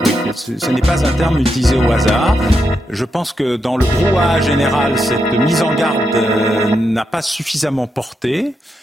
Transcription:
Already playing: tonewheel organ F3 B3 D#4
0.05 snare, closed hi-hat, tambourine
0.44 closed hi-hat
0.62 tonewheel organ F3 B3 D#4
0.82 fingered electric bass C#2, tonewheel organ F3 B3 D#4, kick, snare
1.05 snare
1.46 snare
1.63 fingered electric bass C#2, tonewheel organ F3 B3 D#4, kick
2.08 floor tom
2.29 muted fingered electric bass stroke, kick
2.50 fingered electric bass F#1, tonewheel organ G#3 A#3 E4, kick, snare
3.80 fingered electric bass F#1, tonewheel organ G#3 A#3 E4, kick, crash

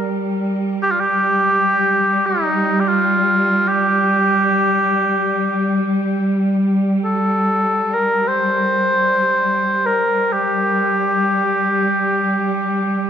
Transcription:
Already playing: cello section G3, oboe A#4
0.82 oboe G4
0.91 oboe F4
1.00 oboe G4
2.26 oboe D#4
2.80 oboe G4
2.88 oboe F4
3.68 oboe G4
7.05 oboe A4
7.94 oboe A#4
8.28 oboe C5
9.86 oboe A#4
9.95 cello section G3
10.33 oboe G4

